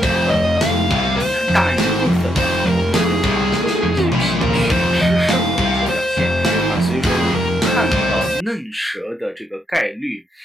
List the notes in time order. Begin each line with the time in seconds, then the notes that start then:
0.02 F1 F2 C5, kick, open hi-hat
0.30 F1 F2 D#5
0.57 F5, snare, open hi-hat
0.62 F1 F2
0.91 C2 C3, kick
1.16 C5, muted distorted electric guitar stroke, open hi-hat
1.21 muted picked electric bass stroke
1.48 F1 F2
1.78 G#1 G#2, snare, open hi-hat
2.06 F1 F2
2.36 F1 F2 C5, kick, open hi-hat
2.65 F1 F2 A#4
2.94 F1 F2 G#4, snare, open hi-hat
3.24 C2 C3, kick
3.52 muted distorted electric guitar stroke, muted picked electric bass stroke, snare
3.67 snare
3.83 F1 F2
3.97 high tom
4.12 A#1 A#2, mid tom
4.41 A#4, floor tom
4.56 floor tom
4.70 F1 F2 C5, kick, open hi-hat
5.00 F1 F2 D#5
5.29 F1 F2 F5, snare, open hi-hat
5.58 C2 C3, kick
5.86 C5, muted distorted electric guitar stroke, muted picked electric bass stroke, open hi-hat
6.17 F1 F2
6.45 G#1 G#2, snare, open hi-hat
6.75 F1 F2
7.03 F1 F2 G#4, kick, open hi-hat
7.32 F1 F2 A#4
7.62 F1 F2, snare, open hi-hat
7.66 C5
7.92 C2 C3, kick
8.21 muted picked electric bass stroke, muted distorted electric guitar stroke, open hi-hat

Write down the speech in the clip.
呃。很大一部分吧，我们的人的话呢，都有一些脾虚湿盛的一些表现啊，所以说我们看到嫩舌的这个概率